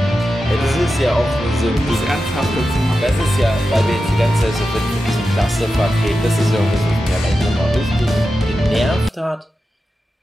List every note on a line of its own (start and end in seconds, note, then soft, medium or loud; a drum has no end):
0.00 0.43 A#2 medium
0.00 0.11 F3 medium
0.00 0.45 F3 medium
0.00 0.11 A#3 medium
0.00 0.43 A#3 medium
0.00 0.44 A#3 loud
0.08 0.31 A#1 loud
0.08 0.28 A#2 medium
0.08 0.28 F3 loud
0.08 0.42 D4 medium
0.08 0.40 D5 medium
0.12 0.26 A#3 loud
0.28 0.43 A#2 medium
0.28 0.43 F3 medium
0.28 0.43 A#3 medium
0.42 0.54 D1 medium
0.42 0.60 D2 loud
0.42 0.60 A2 loud
0.42 0.59 D3 loud
0.42 0.60 G4 medium
0.42 0.57 G5 loud
0.58 0.70 D1 medium
0.58 0.76 D2 medium
0.58 0.76 A2 medium
0.58 0.77 D3 medium
0.58 0.90 F5 loud
0.62 0.92 F4 medium
0.77 0.87 D1 loud
0.77 0.94 D2 medium
0.77 0.94 A2 loud
0.77 0.93 D3 medium
0.90 1.03 D1 medium
0.90 1.10 D3 medium
0.90 1.09 E5 medium
0.95 1.09 D2 medium
0.95 1.09 A2 medium
0.95 1.10 E4 medium
1.08 1.20 D1 medium
1.08 1.27 D2 loud
1.08 1.27 A2 loud
1.08 1.26 D3 loud
1.08 1.42 D4 medium
1.08 1.39 D5 medium
1.26 1.36 C2 medium
1.26 1.42 D2 medium
1.26 1.43 A2 medium
1.26 1.43 D3 medium
1.40 1.60 D2 medium
1.40 1.65 C5 medium
1.44 1.64 D1 medium
1.44 1.59 A2 medium
1.44 1.59 D3 loud
1.44 1.67 C4 medium
1.60 1.76 D2 medium
1.60 1.76 A2 medium
1.60 1.76 D3 medium
1.77 1.87 F1 medium
1.77 1.93 F2 medium
1.77 1.93 C3 loud
1.77 1.92 F3 loud
1.77 kick loud
1.77 crash medium
1.90 2.03 F1 loud
1.90 2.10 F3 loud
1.90 2.38 C6 loud
1.90 open hi-hat medium
1.94 2.09 F2 medium
1.94 2.10 C3 medium
1.94 2.40 C5 medium
2.09 2.19 F1 loud
2.09 2.26 F2 loud
2.09 2.25 C3 medium
2.09 2.25 F3 loud
2.09 open hi-hat medium
2.26 2.37 F1 medium
2.26 2.43 F2 medium
2.26 2.43 C3 medium
2.26 2.44 F3 medium
2.26 open hi-hat medium
2.38 2.69 A5 loud
2.42 2.53 F1 medium
2.42 2.59 F2 medium
2.42 2.59 C3 loud
2.42 2.58 F3 loud
2.42 2.74 A4 medium
2.42 snare loud
2.42 open hi-hat medium
2.59 2.69 D2 medium
2.59 2.75 F2 medium
2.59 2.76 C3 medium
2.59 2.76 F3 medium
2.59 open hi-hat medium
2.71 3.04 A5 loud
2.75 2.96 A1 medium
2.75 2.93 F2 loud
2.75 2.93 C3 loud
2.75 2.92 F3 loud
2.75 3.07 A4 medium
2.75 kick medium
2.75 open hi-hat medium
2.92 3.09 F2 medium
2.92 3.09 C3 medium
2.92 3.09 F3 medium
2.92 open hi-hat medium
3.08 3.19 G1 medium
3.08 3.27 G2 loud
3.08 3.26 D3 loud
3.08 3.25 G3 loud
3.08 kick loud
3.08 open hi-hat medium
3.21 3.72 C5 medium
3.21 3.72 C6 loud
3.25 3.36 G1 medium
3.25 3.41 G2 medium
3.25 3.42 D3 medium
3.25 3.42 G3 medium
3.25 open hi-hat medium
3.42 3.52 G1 loud
3.42 3.59 G2 medium
3.42 3.58 D3 medium
3.42 3.58 G3 loud
3.42 kick medium
3.42 open hi-hat medium
3.59 3.69 G1 medium
3.59 3.74 G2 medium
3.59 3.74 D3 medium
3.59 3.74 G3 medium
3.59 open hi-hat medium
3.72 3.85 G1 loud
3.72 3.92 G2 loud
3.72 3.92 D3 loud
3.72 3.92 G3 loud
3.72 4.07 A#4 medium
3.72 4.05 A#5 loud
3.72 snare loud
3.72 open hi-hat medium
3.91 4.02 F2 medium
3.91 4.07 G2 medium
3.91 4.08 D3 medium
3.91 4.08 G3 medium
3.91 open hi-hat medium
4.06 4.41 A1 loud
4.06 4.26 G2 loud
4.06 4.25 D3 loud
4.06 4.25 G3 loud
4.06 4.40 A#4 medium
4.06 4.38 A#5 loud
4.06 kick medium
4.06 open hi-hat medium
4.25 4.42 G2 medium
4.25 4.42 D3 medium
4.25 4.42 G3 medium
4.25 open hi-hat medium
4.41 4.52 A#1 medium
4.41 4.59 A#2 loud
4.41 4.58 F3 loud
4.41 4.57 A#3 loud
4.41 kick loud
4.41 crash medium
4.56 4.68 A#1 medium
4.56 4.75 F3 medium
4.56 4.75 A#3 loud
4.56 4.90 G4 medium
4.56 4.88 G5 loud
4.56 open hi-hat medium
4.60 4.74 A#2 medium
4.75 4.85 A#1 loud
4.75 4.92 A#2 loud
4.75 4.92 F3 loud
4.75 4.91 A#3 loud
4.75 open hi-hat medium
4.92 5.02 A#1 medium
4.92 5.07 A#2 medium
4.92 5.07 F3 medium
4.92 5.08 A#3 medium
4.92 open hi-hat medium
5.06 5.18 A#1 medium
5.06 5.24 A#2 loud
5.06 5.24 F3 loud
5.06 5.23 A#3 loud
5.06 5.39 F4 medium
5.06 5.39 F5 loud
5.06 snare loud
5.06 open hi-hat medium
5.25 5.35 G2 medium
5.25 5.40 A#2 medium
5.25 5.41 F3 medium
5.25 5.40 A#3 loud
5.25 open hi-hat medium
5.40 5.62 A#1 loud
5.40 5.57 A#2 loud
5.40 5.57 F3 loud
5.40 5.56 A#3 loud
5.40 5.57 F4 medium
5.40 5.56 F5 medium
5.40 kick medium
5.40 open hi-hat medium
5.56 5.74 A#2 medium
5.56 5.74 F3 medium
5.56 5.74 A#3 medium
5.56 6.70 E4 medium
5.56 6.73 E5 medium
5.56 open hi-hat medium
5.74 5.85 A1 medium
5.74 5.90 A2 loud
5.74 5.90 E3 loud
5.74 5.89 A3 loud
5.74 kick loud
5.74 open hi-hat medium
5.90 6.01 A1 medium
5.90 6.06 A2 medium
5.90 6.06 E3 medium
5.90 6.07 A3 medium
5.90 open hi-hat medium
6.07 6.17 A1 loud
6.07 6.23 A2 medium
6.07 6.23 E3 medium
6.07 6.22 A3 loud
6.07 kick medium
6.07 open hi-hat medium
6.23 6.33 A1 medium
6.23 6.40 A2 medium
6.23 6.40 E3 medium
6.23 6.40 A3 medium
6.23 open hi-hat medium
6.40 6.51 A1 loud
6.40 6.58 A2 loud
6.40 6.57 E3 loud
6.40 6.56 A3 loud
6.40 snare loud
6.40 open hi-hat medium
6.57 6.67 G2 medium
6.57 6.72 A2 medium
6.57 6.72 E3 medium
6.57 6.73 A3 medium
6.57 open hi-hat medium
6.73 6.94 A1 loud
6.73 6.91 A2 medium
6.73 6.90 E3 loud
6.73 6.89 A3 medium
6.73 kick medium
6.73 snare medium
6.90 7.07 A2 medium
6.90 7.07 E3 medium
6.90 7.07 A3 loud
6.90 floor tom medium
7.06 7.21 D1 medium
7.06 7.59 D2 medium
7.06 7.57 A2 medium
7.06 7.57 D3 loud
7.06 kick loud
7.06 crash loud
7.06 crash medium
7.24 7.39 D1 medium
7.24 7.39 D2 medium
7.24 7.39 A2 medium
7.24 7.41 G5 medium
7.32 kick medium
7.40 7.55 D1 loud
7.40 7.55 D2 medium
7.40 7.56 A2 medium
7.40 7.56 F5 medium
7.40 snare loud
7.40 crash medium
7.57 7.72 D1 medium
7.57 8.06 D2 medium
7.57 8.07 A2 medium
7.57 8.06 D3 medium
7.57 7.74 D5 medium
7.74 7.89 D1 medium
7.74 7.89 D2 medium
7.74 7.89 A2 medium
7.74 7.91 C5 medium
7.74 kick loud
7.74 crash medium
7.91 8.05 D1 medium
7.91 8.06 D2 medium
7.91 8.06 A2 medium
7.91 8.07 F5 medium
7.99 kick medium
8.07 8.22 D1 medium
8.07 8.40 D2 medium
8.07 8.40 A2 medium
8.07 8.41 D3 medium
8.07 8.25 D5 medium
8.07 snare loud
8.07 crash medium
8.24 8.38 D1 medium
8.24 8.40 D2 medium
8.24 8.40 A2 medium
8.24 8.41 C5 medium
8.41 8.55 D1 medium
8.41 8.90 D2 loud
8.41 8.91 A2 loud
8.41 8.90 D3 loud
8.41 8.58 A4 medium
8.41 kick loud
8.41 crash medium
8.58 8.72 D1 medium
8.58 8.73 D2 medium
8.58 8.73 A2 medium
8.58 8.75 D5 medium
8.66 kick medium
8.74 8.88 D1 loud
8.74 8.90 D2 medium
8.74 8.90 A2 medium
8.74 8.91 C5 medium
8.74 snare loud
8.74 crash medium
8.90 9.05 D1 medium
8.90 9.09 D2 medium
8.90 9.09 A2 medium
8.90 9.09 D3 medium
8.90 9.07 A4 medium